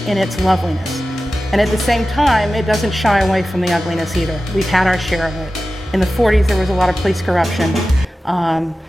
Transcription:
Already playing: tonewheel organ A#2
0.23 ride
0.38 tonewheel organ F2, kick, ride
0.85 tonewheel organ C3, hi-hat pedal, ride
1.18 ride
1.32 tonewheel organ C2, kick, ride
1.64 snare
1.80 hi-hat pedal, ride
2.26 tonewheel organ D#2, kick, ride
2.73 hi-hat pedal, ride
3.06 ride
3.20 tonewheel organ F#2, kick, ride
3.67 hi-hat pedal, ride
3.99 ride
4.14 tonewheel organ A#1, kick, ride
4.47 ride
4.61 hi-hat pedal, ride
4.93 ride
5.07 tonewheel organ G1, kick, ride
5.55 hi-hat pedal, ride
5.86 tonewheel organ C#2
6.02 tonewheel organ C2, kick, ride
6.34 kick
6.49 hi-hat pedal, ride
6.81 ride
6.96 tonewheel organ F2, kick, ride
7.43 snare, hi-hat pedal
7.59 snare
7.74 snare
7.89 tonewheel organ A#1, kick, crash

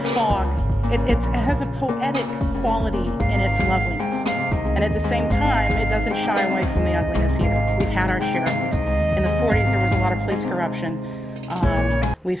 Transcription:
Already playing: ambient pad C#3 A#3 F4 A#4
0.05 harp A#2, cross-stick, shaker
0.07 cross-stick
0.10 cross-stick
0.13 cross-stick
0.15 harp C#3, cross-stick, shaker
0.30 upright bass C#2, harp F3, kick, shaker
0.44 harp C#3, shaker
0.57 upright bass G#1, shaker
0.70 kick, shaker
0.83 harp A#2, shaker
0.96 harp C#3, shaker
1.09 upright bass A#1, harp A#2, kick, shaker
1.23 harp C#3, shaker
1.36 harp F3, shaker
1.48 harp C#3, kick, shaker
1.62 shaker
1.75 shaker
1.88 harp A#2, shaker
2.02 harp C#3, shaker
2.15 harp A#2, cross-stick, shaker
2.28 harp C#3, shaker
2.40 upright bass F1, harp C#4, kick, shaker
2.44 shaker
2.47 shaker
2.49 shaker
2.52 harp C#3, shaker
2.55 shaker
2.67 harp C#4, shaker
2.80 kick, shaker
2.93 harp A#2, shaker
3.00 shaker
3.04 harp A#2, shaker
3.08 shaker
3.19 upright bass G#1, harp G#2, ambient pad C3, flute F5, kick, shaker
3.25 ambient pad G#3
3.33 harp C3, shaker
3.42 ambient pad D#5
3.46 harp D#3, ambient pad D#4, shaker
3.59 harp G#2, kick, mid tom, shaker
3.73 shaker
3.85 shaker
3.99 harp G#2, flute G5, shaker
4.12 harp C3, shaker
4.25 harp G#2, flute F5, cross-stick, mid tom, shaker
4.30 shaker
4.34 shaker
4.38 harp C3, shaker
4.51 upright bass C2, harp D#3, flute D#5, kick, shaker
4.65 harp G#2, shaker
4.78 upright bass D#2, shaker
4.91 kick, shaker
5.04 harp G#2, shaker
5.17 harp C3, shaker
5.30 upright bass G#1, harp G#2, flute F5, kick, shaker
5.44 harp C3, shaker
5.57 harp D#3, shaker
5.70 harp G#2, kick, mid tom, shaker
5.83 shaker
5.97 shaker
6.09 harp G#2, flute G5, shaker
6.23 harp C3, shaker
6.36 harp G#2, flute F5, cross-stick, shaker
6.50 harp C3, shaker
6.62 harp D#3, flute D#5, kick, mid tom, shaker
6.76 upright bass D#2, harp G#2, shaker
6.88 shaker
7.01 kick
7.15 upright bass C2, harp G#2, mid tom, shaker
7.28 harp C3, shaker
7.41 upright bass G#1, harp G#2, flute F5, kick, shaker
7.54 harp C3, shaker
7.67 harp D#3, shaker
7.80 harp G#2, kick, mid tom, shaker
7.93 shaker
8.08 shaker
8.20 harp G#2, flute G5, shaker
8.34 harp C3, shaker
8.46 harp G#2, flute F5, cross-stick, mid tom, shaker
8.60 harp C3, shaker
8.72 upright bass C2, harp D#3, flute D#5, kick, shaker
8.86 harp G#2, shaker
9.00 upright bass D#2, shaker
9.12 kick, shaker
9.26 harp G#2, shaker
9.39 harp C3, shaker
9.50 upright bass G#1, harp G#2, flute F5, kick, shaker
9.65 harp C3, shaker
9.79 harp D#3, shaker
9.91 harp G#2, kick, mid tom, shaker
10.05 shaker
10.19 shaker
10.28 harp G#2, flute D#5, shaker
10.35 shaker
10.38 shaker
10.41 harp C3, shaker
10.45 shaker
10.48 shaker
10.55 shaker
11.35 closed hi-hat
11.42 closed hi-hat
11.50 closed hi-hat
11.56 closed hi-hat
11.62 upright bass A#1, harp G#2, ambient pad C#3, flute C#5, kick, shaker
11.77 harp A#2, shaker
11.89 harp C#3, shaker
11.94 ambient pad F4
11.98 ambient pad A#3
12.02 harp G#2, flute G#5, mid tom, shaker

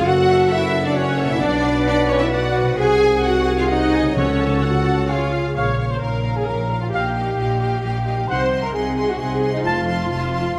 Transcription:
Already playing: harp F#2 A3 C#4 E4
0.01 harp F#4, flute F#5
0.06 double bass section F#1, tuba F#1, cello section F#4, french horn section F#4, viola section F#4 F#5, clarinet A4, violin section F#5
0.28 viola section A4 E5
0.50 cello section E4, french horn section E4, viola section F#4 F#5, violin section E5
0.73 viola section A4 E5
0.83 french horn section D4, cello section D4, violin section D5
0.94 french horn section C#4, cello section C#4, viola section F#4 F#5, violin section C#5
1.17 viola section A4 E5
1.24 harp B2
1.29 harp B3, cello section E4, french horn section E4, violin section E5
1.33 harp D4
1.38 double bass section B1, tuba B1, french horn section D4, cello section D4, harp F#4, clarinet B4, viola section D5 F#5, violin section D5
1.63 viola section B4 D5
1.86 cello section D4, french horn section D4, viola section D5 F#5, violin section D5
2.08 cello section C#4, french horn section C#4, viola section B4 D5, violin section C#5
2.19 cello section E4, french horn section E4, violin section E5
2.32 cello section F#4, french horn section F#4, viola section D5 F#5, violin section F#5
2.54 viola section B4 D5
2.61 harp C3
2.65 harp G#3
2.70 harp D#4
2.75 double bass section C2, harp F#4, viola section F#4 F#5, cello section G#4, clarinet G#4, violin section G#5
2.79 tuba C2, french horn section G#4, flute F#5
3.00 viola section G#4 G#5
3.22 viola section F#4 F#5, cello section F#4, french horn section F#4, violin section F#5
3.47 viola section G#4 G#5
3.58 cello section F4, violin section F5
3.63 french horn section F4
3.70 cello section D#4, french horn section D#4, viola section F#4 F#5, violin section D#5
3.93 viola section G#4 G#5
3.99 harp C#3
4.03 harp A3
4.08 harp C#4
4.12 harp F#4, viola section F#5
4.16 double bass section C#2, tuba C#2, timpani C#3, french horn section C#4, cello section C#4, viola section F#4, clarinet A4, violin section C#5
4.40 viola section A4 A5
4.62 viola section F#4 F#5, cello section F#4, french horn section F#4, violin section F#5
4.84 viola section A4 A5
4.92 harp C#3
4.97 harp G#3
5.01 harp C#4
5.06 viola section F4 C#5, cello section F4, harp G#4, violin section F5, flute G#5
5.10 french horn section F4, clarinet G#4, violin section F5
5.31 viola section G#4 F5
5.56 double bass section A#1, cello section A#2, harp A#2, french horn section A#3 C#4, viola section C#5, violin section F5, trumpet F5, flute C#6
5.79 harp C#4, violin section F5
5.91 viola section C5, flute C6
6.01 double bass section A#1, cello section A#2, harp D#4, viola section A#4, violin section F5, flute A#5
6.24 harp C#4, violin section F5
6.37 viola section G#4, flute G#5
6.47 double bass section A#1, cello section A#2, harp F3, viola section A#4, violin section F5, flute A#5
6.70 harp A#4, violin section F5
6.82 viola section F4, flute F5
6.91 double bass section A#1, harp A#2, cello section A#2, viola section G4, violin section D#5 F5, trumpet F5, flute G5
6.95 french horn section A#3 D#4
7.14 harp D#4, violin section D#5 F5
7.37 double bass section A#1, cello section A#2, harp F4, violin section D#5 F5
7.59 harp D#4, violin section D#5 F5
7.81 double bass section A#1, cello section A#2, harp F3, violin section D#5 F5
8.05 violin section D#5 F5, harp D#5
8.28 double bass section C2, harp C3, cello section C3, french horn section C4 D#4, viola section C5, violin section D#5 F#5 C6, trumpet F#5, flute C6
8.51 harp D#4, violin section D#5 F#5 C6
8.62 viola section A#4, flute A#5
8.73 double bass section C2, cello section C3, harp F4, viola section G#4, violin section D#5 F#5 C6, flute G#5
8.96 harp D#4, violin section D#5 F#5 C6
9.08 viola section F#4, flute F#5
9.17 double bass section C2, cello section C3, harp C4, viola section G#4, violin section D#5 F#5 C6, flute G#5
9.41 harp C5, violin section D#5 F#5 C6
9.54 viola section D#4, flute D#5
9.63 double bass section F1, cello section F2, harp A3, french horn section C4 F4, viola section F4, flute F5, violin section F5 A5 C6, trumpet A5
9.86 harp F4, violin section F5 A5 C6
10.09 double bass section F1, cello section F2, harp F#4, violin section F5 A5 C6
10.32 harp F4, violin section F5 A5 C6
10.55 violin section C6

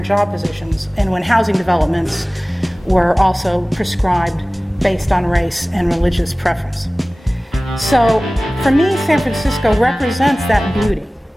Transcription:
0.02 fingered electric bass G2
0.17 closed hi-hat
0.43 fingered electric bass G1, snare, closed hi-hat
0.71 fingered electric bass G1, kick, closed hi-hat
0.99 fingered electric bass F1, kick, closed hi-hat
1.25 fingered electric bass F2, closed hi-hat
1.54 snare, closed hi-hat
1.66 fingered electric bass F2
1.81 kick, closed hi-hat
1.93 fingered electric bass F1
2.07 fingered electric bass A#1, closed hi-hat
2.21 fingered electric bass G1
2.35 closed hi-hat
2.49 fingered electric bass F2
2.63 snare, closed hi-hat
2.90 fingered electric bass A#1, kick, closed hi-hat
3.17 fingered electric bass C2, kick, closed hi-hat
3.43 fingered electric bass A1, closed hi-hat
3.72 snare, closed hi-hat
3.84 fingered electric bass G2
3.99 kick, closed hi-hat
4.11 fingered electric bass C2, snare
4.25 fingered electric bass G1, closed hi-hat
4.39 fingered electric bass G2
4.54 closed hi-hat
4.80 fingered electric bass G1, snare, closed hi-hat
5.07 fingered electric bass C2, kick, closed hi-hat
5.35 fingered electric bass F1, kick, closed hi-hat
5.62 fingered electric bass F2, closed hi-hat
5.91 snare, closed hi-hat
6.03 fingered electric bass F2
6.18 kick, closed hi-hat
6.29 fingered electric bass F1
6.44 fingered electric bass A#1, closed hi-hat
6.58 fingered electric bass G1
6.73 closed hi-hat
6.85 fingered electric bass F2
6.99 snare, closed hi-hat
7.26 fingered electric bass A#1, kick, closed hi-hat
7.54 fingered electric bass C2, overdriven electric guitar C3, kick, closed hi-hat
7.81 fingered electric bass A1, overdriven electric guitar G3, closed hi-hat
8.09 overdriven electric guitar E4, snare, closed hi-hat
8.21 fingered electric bass G2
8.36 overdriven electric guitar A4, kick, closed hi-hat
8.49 fingered electric bass C2
8.63 fingered electric bass G1, overdriven electric guitar G3, closed hi-hat
8.75 fingered electric bass G2
8.90 overdriven electric guitar A4, closed hi-hat
9.17 fingered electric bass G1, overdriven electric guitar D4, snare, closed hi-hat
9.45 fingered electric bass G1, overdriven electric guitar A4, kick, closed hi-hat
9.72 fingered electric bass F1, overdriven electric guitar F3, kick, closed hi-hat
10.00 fingered electric bass F2, overdriven electric guitar C4, closed hi-hat
10.27 overdriven electric guitar F4, snare, closed hi-hat
10.39 fingered electric bass F2
10.54 overdriven electric guitar A4, kick, closed hi-hat
10.68 fingered electric bass F1
10.82 fingered electric bass A#1, overdriven electric guitar A#2, closed hi-hat

